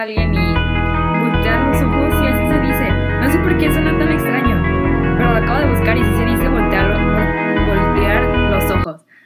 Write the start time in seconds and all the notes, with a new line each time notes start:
0.17 E1 E3 G#3 B3 D#4
0.36 G#4
0.56 E1 B4
0.75 G#4
0.94 D#4
1.14 G#4
1.34 E1 B4
1.53 D#4
1.73 E1 E3
1.93 G#4
2.11 E1 B4
2.32 G#4
2.51 F#1 D#4
2.70 G#4
2.89 F#1 B4
3.09 D#4
3.28 E1 C#3 E3 F#3 A#3
3.48 F#4
3.67 E1 C#5
3.86 F#4
4.06 E4
4.25 F#4
4.44 E1 C#5
4.64 E4
4.84 E1 E3
5.03 F#4
5.23 E1 C#5
5.42 F#4
5.62 F#1 E4
5.82 F#4
6.01 F#1 C#5
6.21 E4
6.40 E1 E3 G#3 B3 D#4
6.60 G#4
6.79 E1 B4
6.98 G#4
7.18 D#4
7.37 G#4
7.57 E1 B4
7.76 D#4
7.95 E1 E3
8.14 G#4
8.34 E1 B4
8.54 G#4
8.74 F#1 D#4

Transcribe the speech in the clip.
alguien y voltear los ojos, y así se dice. No sé por qué suena tan extraño, pero lo acabo de buscar y sí se dice voltear, los ojos.